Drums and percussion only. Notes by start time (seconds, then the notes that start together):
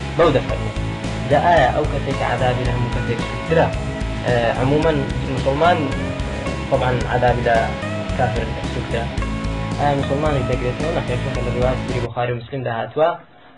0.23 open hi-hat
0.49 kick, open hi-hat
0.76 kick, open hi-hat
1.04 snare, open hi-hat
1.31 open hi-hat
1.57 kick, open hi-hat
1.85 kick, open hi-hat
2.11 snare, open hi-hat
2.38 open hi-hat
2.65 kick, open hi-hat
2.92 kick, open hi-hat
3.06 snare
3.19 snare, open hi-hat
3.46 open hi-hat
3.73 kick, open hi-hat
4.00 kick, open hi-hat
4.15 snare
4.28 snare, open hi-hat
4.55 open hi-hat
4.82 kick, open hi-hat
5.10 kick, open hi-hat
5.24 snare
5.37 snare, open hi-hat
5.64 open hi-hat
5.92 kick, open hi-hat
6.20 kick, open hi-hat
6.34 snare
6.47 snare, open hi-hat
6.74 open hi-hat
7.01 kick, open hi-hat
7.28 kick, open hi-hat
7.42 snare
7.55 snare, open hi-hat
7.82 open hi-hat
8.09 kick, open hi-hat
8.36 kick, open hi-hat
8.64 snare, open hi-hat
8.91 open hi-hat
9.18 kick, open hi-hat
9.44 kick, open hi-hat
9.71 snare, open hi-hat
9.99 open hi-hat
10.26 kick, open hi-hat
10.52 kick, open hi-hat
10.80 snare, open hi-hat
11.08 open hi-hat
11.35 kick, open hi-hat
11.62 kick, open hi-hat
11.76 snare
11.88 snare, open hi-hat